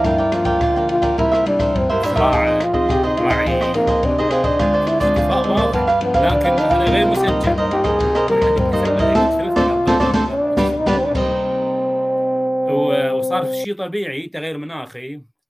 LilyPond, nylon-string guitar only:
\new Staff \with { instrumentName = "Nylon-string guitar" } { \time 4/4 \key c \minor \tempo 4 = 105 << { <f bes d'>16 r16 <f bes d'>8. <f bes d'>8. <g bes e'>8 <g bes e'>8. <g bes e'>8. | <c' ees' aes'>8 r16 <c' ees' aes'>8. <c' ees' aes'>8 <c' ees' aes'>16 r16 <c' ees' aes'>8. <c' ees' aes'>8. | <aes c' f'>8. <aes c' f'>8. <aes c' f'>16 r16 <f b d'>16 r16 <f b d'>8 r16 <f b d'>8. | <g bes ees'>8 r16 <g bes ees'>8. <g bes ees'>8. r16 <g bes ees'>8. <g bes ees'>8. |
<a c' d'>16 r8 <a c' d'>16 r16 <a c' d'>16 <a c' d'>16 <a c' d'>16 r8 <g b d'>16 r16 <g b d'>16 r16 <c g bes ees'>8~ | <c g bes ees'>1 | } \\ { g,4 d4 c4 g,4 | f4 c4 f4 c4 | d4 d4 g,4 d4 | c4 g,4 c4 g,4 |
r1 | r1 | } >> }